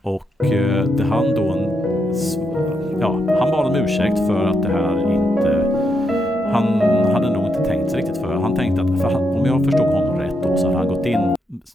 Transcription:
0.40 0.71 B2 soft
0.40 2.52 D#4 soft
0.40 1.09 B4 medium
0.78 1.06 C#3 soft
1.12 1.42 D#3 soft
1.12 1.85 C#5 medium
1.50 1.78 E3 soft
1.84 2.13 F#3 soft
1.84 2.56 B4 soft
2.21 2.49 E3 soft
2.55 2.85 D#3 soft
2.55 3.96 D#4 soft
2.55 3.25 A#4 soft
2.93 3.23 F#3 soft
3.28 3.58 E3 soft
3.28 4.30 D#5 medium
3.66 3.94 F#3 soft
4.00 4.27 G#3 soft
4.00 4.65 D#4 soft
4.36 4.62 F#3 soft
4.69 4.97 E3 soft
4.69 5.72 C#4 soft
4.69 5.38 B4 medium
5.04 5.32 G#3 soft
5.37 5.67 B3 soft
5.37 5.80 C#5 medium
5.74 6.02 C#4 soft
6.09 6.39 A#3 soft
6.09 6.82 E5 medium
6.45 6.75 G#3 soft
6.80 7.11 F#3 soft
6.80 8.24 C#4 soft
6.80 7.54 D#5 medium
7.18 7.48 E3 soft
7.55 7.85 D#3 soft
7.55 7.99 C#5 soft
7.92 8.21 E3 soft
8.28 8.57 F#3 soft
8.28 8.97 C#4 soft
8.65 8.94 F#2 soft
9.00 9.30 F3 soft
9.00 10.40 C#4 soft
9.00 9.44 C#5 medium
9.37 9.66 C#3 soft
9.72 10.02 D#3 soft
9.72 10.15 D#5 medium
10.08 10.37 F3 soft
10.42 10.72 F#3 soft
10.42 11.10 C#4 soft
10.42 11.10 C#5 medium
10.79 11.07 A#3 soft
11.14 11.36 F3 soft
11.14 11.36 C#4 soft
11.14 11.36 F5 medium

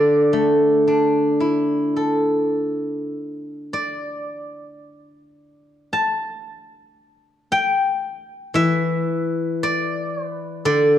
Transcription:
0.00 3.12 D3 medium
0.00 0.34 A4 medium
0.00 0.18 B4 medium
0.00 3.08 D5 medium
0.00 0.98 E5 medium
0.33 2.54 A3 soft
0.88 3.13 D4 soft
1.40 3.72 E4 soft
1.96 4.29 A4 soft
3.73 5.88 D5 medium
5.93 7.47 A5 medium
7.52 9.07 G5 medium
8.54 10.98 E3 medium
8.54 10.27 E5 medium
9.63 10.30 D5 medium
10.30 10.65 B4 medium
10.65 10.98 D3 medium
10.65 10.98 D5 medium

